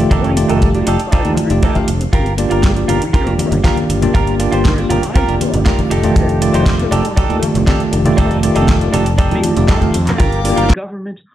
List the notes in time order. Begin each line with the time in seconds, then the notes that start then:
0.00 D#3 A3 F4 G4 D5
0.11 F1 D4 D#4 G4 A4, kick, closed hi-hat
0.24 closed hi-hat
0.36 D#3 A3 F4 G4 D5, closed hi-hat
0.49 F1 D4 D#4 G4 A4, closed hi-hat
0.62 kick, closed hi-hat
0.74 A3 D#4 F4 G4 D5, closed hi-hat
0.87 F1 D4 D#4 G4 A4, closed hi-hat
1.00 closed hi-hat
1.12 D4 D#4 G4 A4, kick, closed hi-hat
1.25 D#2 A3 D#4 F4 G4 D5, closed hi-hat
1.37 closed hi-hat, high conga
1.50 F1 A3 D#4 F4 G4 D5, muted clean electric guitar stroke, closed hi-hat
1.63 D4 D#4 G4 A4, kick, closed hi-hat
1.75 A3 D#4 F4 G4 F5, kick, closed hi-hat, high conga
1.88 F1, muted clean electric guitar stroke, closed hi-hat
2.01 closed hi-hat
2.13 G1 F4 G4 A#4, kick, closed hi-hat
2.26 closed hi-hat
2.38 A#3 D4 F4 G4 D5, closed hi-hat
2.50 G1 F4 G4 A#4, closed hi-hat
2.63 kick, snare, closed hi-hat
2.76 A#3 D4 F4 G4 D5, closed hi-hat
2.88 G1 F4 G4 A#4, closed hi-hat, low conga
3.02 closed hi-hat
3.13 F4 G4 A#4, muted fingered electric bass stroke, kick, closed hi-hat
3.26 F1 A#3 D4 F4 G4 D5, closed hi-hat
3.39 closed hi-hat, high conga
3.51 G1, muted clean electric guitar stroke, closed hi-hat, low conga
3.64 A#3 D4 F4 G4 A#4 D5, kick, snare, closed hi-hat
3.76 closed hi-hat, high conga
3.89 G1, muted clean electric guitar stroke, closed hi-hat
4.02 A#3 D4 F4 G4 D5, closed hi-hat, low conga
4.14 G1 F4 G4 A#4, kick, closed hi-hat
4.27 closed hi-hat
4.39 A#3 D4 F4 G4 D5, closed hi-hat
4.52 G1 F4 G4 C5, closed hi-hat
4.65 kick, snare, closed hi-hat
4.78 A#3 D4 F4 G4 D5, closed hi-hat
4.90 G1 F4 G4 A#4, closed hi-hat, low conga
5.03 closed hi-hat
5.14 F4 G4 A#4, kick, closed hi-hat
5.28 F1 A#3 D4 F4 G4 D5, closed hi-hat
5.41 closed hi-hat, high conga
5.53 G1, muted clean electric guitar stroke, closed hi-hat, low conga
5.65 A3 D#4 F4 G4 A#4 D5, kick, snare, closed hi-hat
5.79 kick, closed hi-hat, high conga
5.90 F1 D4 D#4 G4 A4, closed hi-hat
6.03 D#3 A3 F4 G4 D5, closed hi-hat, low conga
6.16 F1, kick, closed hi-hat
6.29 closed hi-hat
6.41 D#3 A3 F4 G4 D5, closed hi-hat
6.54 F1 D4 D#4 G4 C5, closed hi-hat
6.66 kick, snare, closed hi-hat
6.78 A3 D#4 F4 G4 D5, closed hi-hat
6.91 F1 D4 D#4 G4 A4, closed hi-hat, low conga
7.05 closed hi-hat
7.16 D4 D#4 G4 A4, muted fingered electric bass stroke, kick, closed hi-hat
7.29 D#2 D#3 A3 F4 G4 D5, closed hi-hat
7.43 closed hi-hat, high conga
7.54 F1, muted clean electric guitar stroke, closed hi-hat, low conga
7.67 D#3 A3 D4 D#4 F4 G4 A4 D5, kick, snare, closed hi-hat
7.80 closed hi-hat, high conga
7.92 F1, muted clean electric guitar stroke, closed hi-hat
8.05 D#3 A3 F4 G4 D5, closed hi-hat, low conga
8.17 F1 D4 D#4 G4 A4, kick, closed hi-hat
8.31 closed hi-hat
8.43 D#3 A3 F4 G4 D5, closed hi-hat
8.55 F1 D4 D#4 G4 A4, closed hi-hat
8.68 kick, snare, closed hi-hat
8.81 A3 D#4 F4 G4 D5, closed hi-hat
8.93 F1 D4 D#4 G4 A4, closed hi-hat, high conga, low conga
9.06 closed hi-hat
9.18 D4 D#4 G4 A4, kick, closed hi-hat
9.31 F2 A3 D#4 F4 G4 D5, closed hi-hat
9.43 closed hi-hat, high conga
9.56 F1 A3 D#4 F4 G4 D5, muted clean electric guitar stroke, closed hi-hat, low conga
9.68 D4 D#4 G4 A4, kick, snare, clap, closed hi-hat
9.81 A3 D#4 F4 G4 F5, kick, closed hi-hat, high conga
9.93 F2, muted clean electric guitar stroke, closed hi-hat
10.07 clap, closed hi-hat, low conga
10.18 G1 F4 G4 A#4 F5 G5 D6, kick, closed hi-hat
10.32 closed hi-hat
10.44 A#3 D4 F4 G4 D5, open hi-hat
10.56 G1 F4 G4 A#4, closed hi-hat
10.70 kick, snare, closed hi-hat